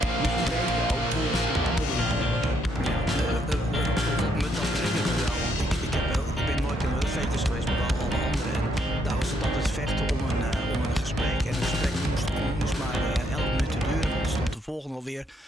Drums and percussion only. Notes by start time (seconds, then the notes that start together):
0.02 kick, ride
0.25 kick, ride
0.37 snare
0.47 kick, snare, ride
0.59 snare
0.68 ride
0.90 kick, ride
1.11 ride
1.34 snare
1.55 mid tom
1.66 floor tom
1.77 kick, floor tom, crash
2.11 floor tom
2.44 floor tom
2.65 kick
2.76 mid tom
2.86 floor tom, mid tom
3.07 snare, mid tom
3.19 floor tom
3.52 kick, floor tom
3.85 floor tom
3.97 snare
4.19 floor tom, mid tom
4.41 kick, snare
4.52 snare
4.63 snare
4.74 snare
4.84 snare
4.95 snare
5.05 snare
5.17 snare
5.27 kick, floor tom, crash
5.60 floor tom
5.71 kick, snare
5.93 floor tom, mid tom
6.14 kick, floor tom
6.58 kick, floor tom
6.69 floor tom
6.80 floor tom, mid tom
7.01 kick, floor tom
7.23 floor tom
7.34 floor tom
7.46 kick
7.67 floor tom
7.89 kick, floor tom
8.01 floor tom
8.12 floor tom
8.34 kick, snare, floor tom, mid tom
8.44 floor tom
8.55 floor tom, mid tom
8.77 kick, floor tom
9.10 floor tom
9.22 kick, snare
9.44 floor tom, mid tom
9.65 kick, floor tom
10.09 kick, floor tom
10.20 floor tom
10.30 floor tom, mid tom
10.53 kick, floor tom
10.75 floor tom
10.85 floor tom
10.96 kick
11.17 floor tom
11.40 kick, high tom
11.52 snare
11.62 snare
11.73 snare
11.84 kick, snare
11.94 snare
12.05 floor tom
12.17 floor tom
12.28 kick, floor tom
12.61 floor tom
12.72 kick, snare
12.95 floor tom, mid tom
13.16 kick, floor tom
13.60 kick, floor tom
13.70 floor tom
13.81 floor tom, mid tom
14.03 kick, floor tom
14.25 floor tom
14.35 floor tom
14.47 kick